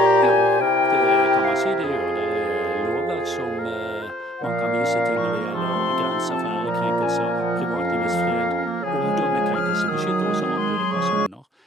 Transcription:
Already playing: A#2 G4 A#5
0.05 C5
0.22 G#5
0.60 C3 E4 G4 A#4 G5
1.44 F5
1.66 E5
1.84 F2 F4 G#4 F5
3.17 G#4
3.59 A#4
4.03 C5
4.38 A#2 F#5
4.42 F3 A#4 F5
4.62 A#3
4.81 C#4
5.00 A#3
5.17 F3 C#6
5.37 A#3
5.53 C3 F3 A4 C6
5.74 A3
5.93 C4
6.11 D#4
6.29 C4 A5
6.48 A3
6.65 A#2 F3 A#4 A#5
6.85 A#3
7.02 C#4 G#5
7.23 A#3
7.40 F3 F#5
7.59 A#3
7.74 F2 C#4 F5
7.95 A#3
8.13 F3
8.30 A#3
8.49 C#4
8.66 A#3
8.82 C#3 F3 G#4 G#5
9.03 G#3
9.21 C#4
9.39 G#3
9.54 F3 F6
9.73 G#3
9.88 D#3 F#3 D#6
10.07 F#3
10.24 G#3
10.42 C4
10.57 G#3 C6
10.76 F#3
10.91 C#3 F3 C#6
11.10 G#3

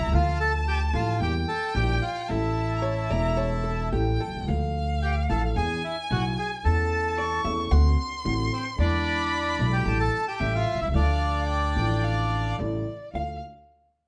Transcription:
Already playing: E4 E5 A#5
0.06 C#2
0.10 D2 D3 F3 A3 F4 A5
0.15 F5
0.41 A4 A5
0.68 G4 G5
0.93 A1 A2 D3 F3 A3 F4 F5
1.20 E2 E3 G3 A#3 G4 G5
1.48 A4 A5
1.74 A#1 A#2 E3 G3 A#3 G4 G5
2.02 F4 F5
2.27 A1 A2 E3 A3 C#4 E4 A4 E5 A5
2.77 A#5
2.82 C#5 A5
3.08 E1 E2 E3 A3 C#4 D5 A#5
3.12 A4
3.37 C#5 A5
3.64 A4
3.92 A1 A2 E3 A3 C#4 G4 A4 G5
4.20 A4
4.27 B1
4.35 C2
4.41 C#2
4.46 D2 D3 F3 A3 D4 A4 F5
5.02 G4 G5
5.29 A1 A2 F3 A3 D4 A4 A5
5.56 E2 E3 B3 D4 G#4 G#5
5.84 E4 E5
6.11 B1 B2 E3 B3 D4 F#4 G#4 F#5
6.38 G#4 G#5
6.64 E2 E3 A3 C#4 A4 A5
7.17 D5 C#6
7.44 E2 E3 A3 C#4 A4 E5
7.71 D2 D3 A3 C4 F#4 F#5 C6
8.24 A1 A2 D3 A3 C4 F#4
8.53 C4 C5
8.76 E2 D3 E3 G#3 B3 D4 E4 D5 B5
9.59 B1 B2 D3 G#3 B3 E4
9.73 G4 G5
9.85 A1 A2 D3 G3 A3 E4 A5
10.00 A4 A5
10.28 G4 G5
10.40 A1 A2 C#3 G3 A3 E4 E5
10.55 F4 F5
10.74 B1
10.81 C2 E4 E5
10.88 C#2
10.92 D2 D3 F3 A3 D4 F4 D5 F5
11.48 G5
11.74 A1 A2 D3 F3 A3 F4
12.04 F5
12.59 A1 A2 C#3 G3 A3 E4 D5
13.14 D2 A3 D4 F4 F5

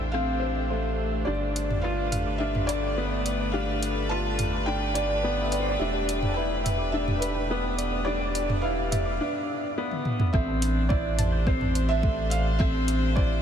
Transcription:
Already playing: A1 A3 D4 G4 C5 G5
0.00 E6
0.12 C4 A4 F5
0.40 C5
0.56 E5
0.70 A3 C5
0.98 E5
1.12 E5
1.25 G1 A3 D4 G4 D5
1.41 G4
1.56 closed hi-hat
1.70 mid tom
1.82 F4 B4 F5
1.99 B4
2.12 F5, closed hi-hat, mid tom
2.26 D6
2.38 D4 G4 E5
2.55 mid tom
2.67 B4 D5, closed hi-hat
2.83 G5
2.97 B3 B4
3.26 D5, closed hi-hat
3.40 D5
3.52 D4 G4 F5
3.68 G4
3.83 closed hi-hat
4.09 F4 B4 A5
4.38 F5, closed hi-hat, mid tom
4.53 D6
4.66 D4 G4 G5
4.94 B4 D5, closed hi-hat
5.10 G5
5.23 B3 B4
5.42 E5
5.52 D5, closed hi-hat
5.60 C5
5.66 D5
5.79 E1 D4 G4 E5
5.94 G4
6.09 closed hi-hat
6.22 mid tom
6.29 A5
6.34 E4 B4 G5
6.64 E5, closed hi-hat, mid tom
6.79 D6
6.92 D4 G4 E5
7.08 mid tom
7.20 B4, closed hi-hat
7.35 G5
7.49 B3 B4
7.78 D5, closed hi-hat
7.92 D5
8.05 D4 G4 D5
8.20 G4
8.35 closed hi-hat
8.50 mid tom
8.62 E4 B4 F5
8.91 E5, closed hi-hat, mid tom
9.05 D6
9.21 D4
9.78 B3
9.91 high tom
10.05 mid tom
10.20 mid tom
10.33 A1 C4 A4 E5, kick
10.48 A4
10.59 D4, closed hi-hat
10.89 E4 C5 D5, kick
11.15 C5 A5, closed hi-hat, mid tom
11.22 G4
11.32 G6
11.47 C4 A4 C5, kick
11.61 mid tom
11.75 C5, closed hi-hat
11.89 E5 C6
12.03 A3 C5, kick
12.30 E5 F5, closed hi-hat
12.46 E5
12.59 C4 A4 E5, kick
12.74 A4
12.88 closed hi-hat
13.16 E4 C5 D5, kick

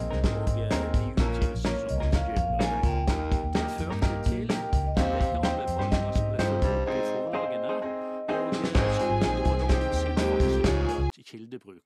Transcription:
Already playing: C4 D#4 G#4 A#4 D#5
0.11 C2 G#3 C4 D#4 A#4, snare
0.24 G#2 C4 D#4 G#4 A#4, kick, snare, closed hi-hat
0.47 G#1, kick, closed hi-hat
0.71 D#2 G#3 C4 D#4 G#4 A#4, snare, closed hi-hat
0.94 G#1, kick, closed hi-hat
1.17 A#1 A#2 A#3 C#4 F4 A4, kick, snare, closed hi-hat
1.25 A#4
1.42 kick, closed hi-hat
1.55 A#1
1.64 A#3 C#4 F4 A#4 C#5, snare, closed hi-hat
1.89 C2 D#5, closed hi-hat
2.00 C#2 A#3 C#4 F4 A#4, snare
2.12 A#3 C#4 F4 A#4 F5, kick, snare, closed hi-hat
2.36 F2 F5, kick, closed hi-hat
2.48 A#1
2.59 G#2 A#3 C#4 F4 A#4, snare, closed hi-hat
2.63 G#5
2.83 C#2 A#2, kick, closed hi-hat
2.87 G5
3.07 D#2 A#3 D#4 G4 A#4, kick, snare, closed hi-hat
3.32 kick, closed hi-hat
3.44 D#2
3.55 A#3 D#4 G4 A#4, snare, closed hi-hat
3.78 F2, closed hi-hat
3.90 G2 A#3 D#4 G4 A#4, snare
4.01 A#3 D#4 G4 A#4, kick, snare, closed hi-hat
4.26 A#2, kick, closed hi-hat
4.49 A#3 D#4 G4 A#4 G5, snare, closed hi-hat
4.73 C#2, kick, closed hi-hat
4.87 D#5
4.96 D#2 C3 C4 C#4 G4 C5 F5, kick, snare, closed hi-hat
5.02 D#4
5.21 kick, closed hi-hat
5.32 D#2
5.43 C4 D#4 G4 C5 G5, snare, closed hi-hat
5.67 F2, closed hi-hat
5.78 G2 C4 D#4 G4 C5, snare
5.91 C4 D#4 G4 D#5, kick, snare, closed hi-hat
6.15 G#2, kick, closed hi-hat
6.38 F2 G2 C4 D#4 G4 C5, snare, closed hi-hat
6.62 C2 G2, kick, closed hi-hat
6.85 G#2 C4 D#4 G#4 C5 D#5
7.11 D#5
7.27 F5
7.32 C4 D#4 G#4 C5 D#5
7.69 C4 D#4 G#4 C5
7.82 C4 D#4 G#4 D#5
8.28 C4 D#4 G#4 C5 D#5
8.52 snare
8.64 snare
8.74 G#1 G#2 C4 D#4 G#4 C5 G#5, kick, snare, crash
8.99 F4, closed hi-hat
9.10 G#1
9.21 A#1 C4 D#4 G#4 A#4, snare, closed hi-hat
9.29 C5
9.45 C2, kick, closed hi-hat
9.58 snare
9.69 C4 D#4 G4 G#4 C5 G5, kick, snare, closed hi-hat
9.81 closed hi-hat
9.93 D#2, closed hi-hat
10.16 D#2 G#3 C4 D#4 G4 C5, snare, closed hi-hat
10.40 C2 F2, kick, closed hi-hat
10.52 closed hi-hat
10.63 C#2 G#2 C#4 F4 G#4 C#5 G#5, kick, snare, closed hi-hat
10.89 closed hi-hat
10.98 C#2

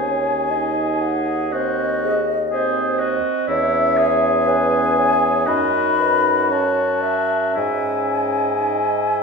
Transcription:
Already playing: D#2 G#4 G#5
0.00 C#4 C#5
0.51 D#4 D#5
1.01 F#5
1.53 C4 F#4 C5 D#5
2.03 G#4
2.51 C4 G#4 C5
2.99 F#4 D#5
3.47 E2 C#4 E4 C#5 E5
3.98 G#4
4.47 B4 G#5
4.98 C#5
5.47 F#2 D#4 F#4 D#5 B5
5.99 B4
6.50 C#4 F#4 C#5 A5
7.02 E5
7.55 G#2 C#4 E4 D#5 G#5
8.63 D#4

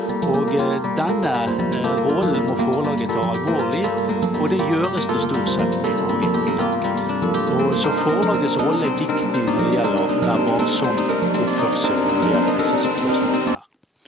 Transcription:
Already playing: G3 A#3 C4 D4 D#4 F4 G4 A4, riser
0.09 G3, high conga, shaker
0.22 A#3 F4 A4, muted conga, low conga, shaker
0.34 G4, high conga, shaker
0.47 A#3, shaker
0.59 A#3 F4 G4, muted conga, high conga, shaker
0.72 shaker
0.84 G3, shaker
0.97 muted conga, shaker
1.09 A#3 F4 A4, shaker
1.23 high conga, shaker
1.34 G3, muted conga, shaker
1.47 A#3 F4 C5, high conga, shaker
1.59 G3, high conga, low conga, shaker
1.73 muted conga, shaker
1.84 A#3 F4 G4 A4, shaker
1.97 A#3, shaker
2.09 F4, high conga, shaker
2.22 A#3 F4 A4, muted conga, low conga, shaker
2.34 G3, high conga, shaker
2.48 shaker
2.59 A#3 F4 G4, high conga, shaker
2.73 shaker
2.84 G3, high conga, shaker
2.97 muted conga, shaker
3.09 G3 A#3 F4 A4, shaker
3.22 low conga, shaker
3.33 G4, muted conga, shaker
3.47 A#3 F4 C5, shaker
3.59 F4, shaker
3.72 muted conga, shaker
3.84 G3 A#3 C4 F4 A4, shaker
3.98 shaker
4.09 A#3, high conga, shaker
4.22 A#3 F4 A4, muted conga, low conga, shaker
4.33 G3, high conga, shaker
4.47 shaker
4.59 G3 A#3 F4 G4, muted conga, high conga, shaker
4.72 shaker
4.84 G4, shaker
4.97 A#3, muted conga, shaker
5.09 A#3 F4 A4, shaker
5.22 high conga, shaker
5.34 G3, muted conga, shaker
5.46 A#3 F4 C5, high conga, shaker
5.59 A#3, high conga, low conga, shaker
5.72 muted conga, shaker
5.84 G3 A#3 F4 A4, shaker
5.97 shaker
6.08 G3, high conga, shaker
6.22 A#3 F4 A4, muted conga, low conga, shaker
6.34 G4, high conga, shaker
6.47 A#3, shaker
6.59 A#3 F4 G4, high conga, shaker
6.72 shaker
6.83 G3, high conga, shaker
6.97 muted conga, shaker
7.09 D4, shaker
7.22 A#3 F4 A4, low conga, shaker
7.34 G4, muted conga, shaker
7.47 shaker
7.59 C4, shaker
7.72 A#3 F4 C5, muted conga, shaker
7.84 D4 D#4 G4 A#4 C5 D5, mid tom, shaker
7.97 D#4, shaker
8.09 A#4, high conga, shaker
8.22 D4 D#4 A#4, muted conga, low conga, shaker
8.34 C4, high conga, shaker
8.47 shaker
8.59 D4 D#4 A4, muted conga, high conga, shaker
8.72 shaker
8.84 C4, mid tom, shaker
8.97 muted conga, shaker
9.09 C4 D4 D#4 A#4, shaker
9.22 high conga, shaker
9.34 C5, muted conga, shaker
9.47 D4 D#4 D5, high conga, shaker
9.58 A#4, mid tom, high conga, low conga, shaker
9.72 muted conga, shaker
9.84 C4 D4 D#4 A#4, mid tom, shaker
9.97 shaker
10.09 D#4, high conga, shaker
10.22 D4 D#4 A#4, muted conga, low conga, shaker
10.34 C4, high conga, shaker
10.47 shaker
10.59 C4 D4 D#4 A4, high conga, shaker
10.72 shaker
10.84 C5, mid tom, high conga, shaker
10.97 D#4, muted conga, shaker
11.09 D4 D#4 A#4, mid tom, shaker
11.22 low conga, shaker
11.34 C4, muted conga, shaker
11.47 D4 D#4 D5, shaker
11.59 D#4, shaker
11.72 muted conga, shaker
11.84 C4 D4 D#4 A#4, mid tom, shaker
11.97 shaker
12.08 C4, high conga, shaker
12.22 D4 D#4 A#4, muted conga, low conga, shaker
12.34 C5, mid tom, high conga, shaker
12.47 D#4, shaker
12.59 D4 D#4 A4 A#4, mid tom, muted conga, high conga, shaker
12.72 shaker
12.84 C4, mid tom, shaker
12.97 muted conga, shaker
13.09 D4 D#4 A#4, mid tom, shaker
13.22 high conga, shaker
13.33 C4, mid tom, muted conga, shaker
13.47 D4 D#4 D5, high conga, shaker

